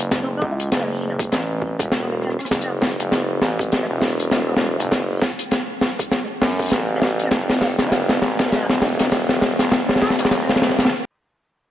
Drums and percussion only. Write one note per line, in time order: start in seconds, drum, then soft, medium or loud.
0.11 kick loud
0.11 snare medium
0.11 closed hi-hat medium
0.42 kick loud
0.60 closed hi-hat medium
0.72 snare medium
0.72 closed hi-hat medium
1.19 kick loud
1.19 closed hi-hat medium
1.32 snare medium
1.32 closed hi-hat medium
1.62 kick medium
1.79 kick loud
1.79 closed hi-hat medium
1.92 snare medium
1.92 closed hi-hat medium
2.21 cross-stick soft
2.30 cross-stick soft
2.39 cross-stick soft
2.39 closed hi-hat soft
2.45 cross-stick soft
2.45 closed hi-hat soft
2.51 kick loud
2.51 snare medium
2.51 closed hi-hat medium
2.61 closed hi-hat medium
2.82 kick loud
2.82 snare medium
2.82 tambourine medium
3.00 closed hi-hat medium
3.12 snare medium
3.12 closed hi-hat medium
3.42 snare medium
3.59 kick loud
3.59 closed hi-hat medium
3.72 snare medium
3.72 closed hi-hat medium
4.01 snare medium
4.01 tambourine medium
4.20 closed hi-hat medium
4.31 snare medium
4.31 closed hi-hat medium
4.57 snare medium
4.80 closed hi-hat medium
4.92 kick loud
4.92 snare medium
4.92 closed hi-hat medium
5.22 kick loud
5.22 snare medium
5.22 tambourine medium
5.39 closed hi-hat medium
5.51 snare medium
5.51 closed hi-hat medium
5.81 snare medium
5.99 kick loud
5.99 closed hi-hat medium
6.12 snare medium
6.12 closed hi-hat medium
6.42 kick medium
6.42 snare loud
6.42 tambourine medium
6.48 tambourine soft
6.53 tambourine soft
6.59 kick loud
6.59 closed hi-hat soft
6.59 tambourine soft
6.62 closed hi-hat soft
6.62 tambourine soft
6.66 closed hi-hat soft
6.68 closed hi-hat medium
6.68 tambourine soft
6.70 snare medium
6.70 closed hi-hat medium
6.73 closed hi-hat medium
7.02 snare medium
7.20 closed hi-hat medium
7.31 kick loud
7.31 snare medium
7.31 closed hi-hat medium
7.50 snare medium
7.61 kick loud
7.61 snare medium
7.61 tambourine medium
7.79 snare medium
7.79 closed hi-hat medium
7.92 snare loud
7.92 closed hi-hat medium
8.09 snare medium
8.22 snare medium
8.39 kick loud
8.39 snare medium
8.39 closed hi-hat medium
8.52 snare medium
8.52 closed hi-hat medium
8.70 snare medium
8.82 snare loud
8.82 tambourine medium
8.99 snare medium
8.99 closed hi-hat medium
9.12 snare loud
9.12 closed hi-hat medium
9.29 snare medium
9.42 snare loud
9.59 snare medium
9.59 closed hi-hat medium
9.72 kick loud
9.72 snare loud
9.72 snare medium
9.72 closed hi-hat medium
9.89 snare medium
9.96 snare medium
10.02 kick loud
10.02 snare loud
10.02 tambourine medium
10.10 snare medium
10.19 closed hi-hat medium
10.25 snare medium
10.31 snare loud
10.31 closed hi-hat medium
10.49 snare medium
10.56 snare medium
10.62 snare loud
10.70 snare soft
10.79 kick loud
10.79 snare loud
10.79 closed hi-hat medium
10.85 snare medium